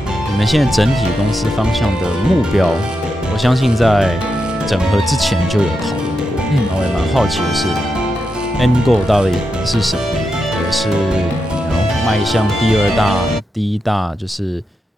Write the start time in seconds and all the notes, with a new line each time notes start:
0.05 C2 F3 G3 C4 F4 G4 A5, high bongo, high conga, low conga, short guiro
0.26 C5 G5, muted steel-string acoustic guitar stroke, high bongo, high conga, long guiro
0.40 F5
0.46 F3 G3 C4 G4, high conga
0.53 G5
0.65 G1 F3 G3 C4 G4 A5, high bongo, low bongo, high conga, short guiro
0.85 A#4 E5, high bongo, high conga, short guiro
1.04 D3 F3 A#3 D4 G4 D5, high bongo, high conga, long guiro
1.25 F4, high bongo, high conga
1.45 F4 A4, high bongo, high conga, short guiro
1.64 D2 F3 A#3 D4 G4 D5, high bongo, short guiro
1.84 C5, muted steel-string acoustic guitar stroke, high bongo, high conga, long guiro
2.04 D2 F3 A#3 D4 F4 G4 B4, high conga
2.23 E2 A#3 D4 G4 A#4, high bongo, low bongo, high conga, short guiro
2.44 G4 A#4, high bongo, high conga, short guiro
2.63 E3 G3 E4, high bongo, high conga, long guiro
2.83 G4, high bongo, high conga
3.03 high bongo, high conga, short guiro
3.22 E2 G3 E4, high bongo, high conga, low conga, short guiro
3.42 A#4, muted steel-string acoustic guitar stroke, high bongo, high conga, long guiro
3.62 G3 E4 G4, high conga
3.81 A1 E3 G3 E4, high bongo, low bongo, high conga, short guiro
4.01 A4, high bongo, high conga, short guiro
4.21 E3 A3 C#4 E4, high bongo, high conga, long guiro
4.41 high bongo, high conga
4.60 E4, high bongo, high conga, short guiro
4.80 E2 A3 C#4 E4 A#5, high bongo, short guiro
5.00 A5, muted steel-string acoustic guitar stroke, high bongo, high conga, long guiro
5.19 F2 A3 C#4 E4 E5, high conga
5.39 G2 E3 A3 C#4 E4 C#5, high bongo, low bongo, high conga, short guiro
5.59 A4 A#4, high bongo, high conga, short guiro
5.78 D3 G3 A#3 D4 G4 A#4, high bongo, high conga, long guiro
5.98 G4, high bongo, high conga
6.19 high bongo, high conga, short guiro
6.37 D2 G3 A#3 D4 G4, high bongo, high conga, low conga, short guiro
6.57 A#4, muted steel-string acoustic guitar stroke, high bongo, high conga, low conga, long guiro
6.76 G3 A#3 D4 G4 E5, high conga
6.96 D2 G3 A#3 D4 G4 F5, high bongo, low bongo, high conga, short guiro
7.16 A4 G5, high bongo, high conga, short guiro
7.36 D3 A3 C4 F4, high bongo, high conga, long guiro
7.57 high bongo, high conga
7.76 D4, high bongo, high conga, short guiro
7.95 A1 A3 C4 F4, high bongo, short guiro
8.15 muted steel-string acoustic guitar stroke, high bongo, high conga, long guiro
8.35 A3 C4 D4 F4, high conga
8.54 E1 D3 A3 C4 F4, high bongo, low bongo, high conga, short guiro
8.75 A#4, high bongo, high conga, short guiro
8.94 E3 G3 E4, high bongo, high conga, long guiro
9.14 G4, high bongo, high conga
9.33 high bongo, high conga, short guiro
9.53 A#1 G3 E4, high bongo, high conga, low conga, short guiro
9.73 A#4, muted steel-string acoustic guitar stroke, high bongo, high conga, low conga, long guiro
9.92 G3 E4 G4 D5, high conga
10.12 A1 E3 G3 E4 E5, high bongo, low bongo, high conga, short guiro
10.27 F5
10.32 A4, high bongo, high conga, short guiro
10.41 D5
10.52 E3 A3 C#4 E4 C#5, high bongo, high conga, long guiro
10.72 high bongo, high conga
10.92 E4, high bongo, high conga, short guiro
11.10 E2 A3 C#4 E4, high bongo, high conga, short guiro
11.31 muted steel-string acoustic guitar stroke, high bongo, high conga, long guiro
11.50 E2 A3 C#4 E4, high conga
11.70 D2 E3 A3 C#4 E4 C#5 E5, high bongo, low bongo, low conga, short guiro
11.89 A4 D5 G5, high bongo, low conga, short guiro
12.10 D3 A3 D4 F4, high bongo, high conga, long guiro
12.29 A4, high bongo, high conga
12.49 D3 A3 D4 F4 D5 F5, high bongo, high conga, short guiro
12.68 G1 D4, muted steel-string acoustic guitar stroke, high bongo, high conga, low conga, short guiro
12.88 D3 G3 A#3 D4 G4 A#4 E5, high bongo, high conga, low conga, long guiro
13.07 A#3 A#4 D5, high conga
13.27 A#1 G3 A#3 D4 G4, high bongo, low bongo, high conga, short guiro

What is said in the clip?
你们现在整体公司方向的目标，我相信在整合之前就有讨论过。嗯那我也蛮好奇，就是 end goal 到底是什么嘞？对，是你 you know 迈向第二大、第一大，就是